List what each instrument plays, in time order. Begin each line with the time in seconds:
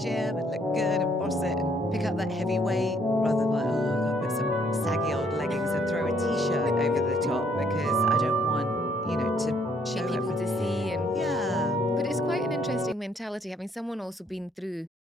0.01 bass trombone B2, euphonium D3
0.32 euphonium E3
0.60 bass trombone D3, euphonium F#3
1.21 bass trombone F2, euphonium C#3
1.80 bass trombone G#2, euphonium F3
2.10 bass trombone G#2
2.39 bass trombone A2, euphonium F#3
2.68 bass trombone B2
2.99 bass trombone C#3, euphonium A3
3.60 bass trombone B2, euphonium D3, flugelhorn B4
3.89 bass trombone A2
4.20 bass trombone B2, euphonium F#3, flugelhorn C#5
4.50 bass trombone A2, flugelhorn B4
4.81 bass trombone G2, euphonium E3, flugelhorn G4
5.10 bass trombone F#2, flugelhorn A4
5.40 bass trombone E2, euphonium G3, flugelhorn B4
5.70 bass trombone E2
6.01 bass trombone F#2, euphonium A#2, flugelhorn F#4
6.31 bass trombone C#3
6.62 bass trombone A#2, euphonium C#3, flugelhorn A#4
6.92 bass trombone F#2, euphonium C#3
7.22 bass trombone B2, euphonium D3, flugelhorn B4
7.52 bass trombone G2, euphonium E3
7.83 bass trombone A2, euphonium F#3, flugelhorn D5
8.12 bass trombone B2
8.44 bass trombone A2, euphonium F#3, flugelhorn A4
8.74 bass trombone E2
9.05 bass trombone F#2, euphonium A3, flugelhorn B4
9.34 bass trombone C#3, flugelhorn A4
9.65 bass trombone B2, euphonium B3, flugelhorn F#4
9.98 flugelhorn G4
10.25 bass trombone A2, euphonium F#3, flugelhorn A4
10.56 bass trombone G2
10.85 bass trombone F#2, euphonium F#3, flugelhorn A#4
11.16 bass trombone C#3
11.46 bass trombone A#2, euphonium G3, flugelhorn A#4
11.76 bass trombone A#2, euphonium F#3
12.06 bass trombone B2, euphonium D3, flugelhorn F#4
12.36 bass trombone C#3, euphonium E3
12.66 bass trombone B2, euphonium F#3